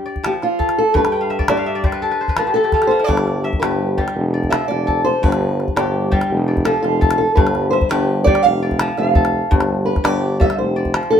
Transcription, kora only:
Already playing: G4 E5
0.06 D5
0.23 F3
0.59 A4
0.94 G2
1.12 G5
1.21 F5
1.30 E5
1.39 D5
1.48 G2 E5
1.57 F5
1.66 E5
1.75 D5
1.84 G3 C5
1.93 B4
2.02 A4
2.11 B4
2.21 C5
2.29 B4
2.38 F3 A4
2.47 G4
2.56 A4
2.64 G4
2.74 F4 A4
2.82 G4
2.91 F4
3.00 E4
3.08 G2
3.44 E5
3.62 G2 G4
3.98 G3 G4
4.34 D5
4.51 F3
4.87 A4
5.23 G2
5.76 G2 G4
6.11 G3 G4
6.48 D5
6.65 F3
7.01 A4
7.37 G2
7.73 E5
7.91 G2 G4
8.27 G3 G4
8.62 D5
8.80 F3
9.15 A4
9.51 G2
10.04 G2 G4
10.40 G3 G4
10.76 D5
10.94 F3

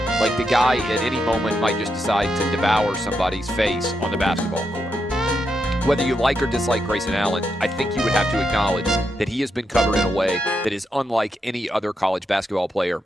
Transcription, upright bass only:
Already playing: A#1
0.78 F2
1.32 F2
2.21 F2
2.75 A#1
3.66 F2
4.21 F2
5.09 C2
5.63 A#1
6.54 F2
6.89 D#2
7.08 F2
7.97 C2
8.50 A#1
8.86 A#1
9.75 A#1
9.94 A#1

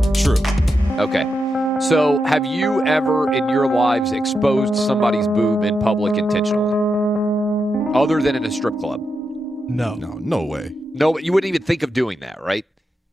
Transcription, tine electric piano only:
0.03 G3
0.25 G3
0.90 C4
1.11 C4
1.33 C4
1.54 C4
1.76 C4
1.97 C4
2.62 C4
2.84 C4
3.05 C4
3.27 C4
3.49 C4
3.70 C4
4.35 G#3
4.57 G#3
4.78 G#3
5.00 G#3
5.21 G#3
5.43 G#3
6.07 G#3
6.29 G#3
6.51 G#3
6.72 G#3
6.94 G#3
7.15 G#3
7.74 C4
7.80 D4
7.86 D#4

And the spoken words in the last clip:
True. Okay. So, have you ever in your lives exposed somebody's boob in public intentionally, other than in a strip club? No. No, no way. No, you wouldn't even think of doing that, right?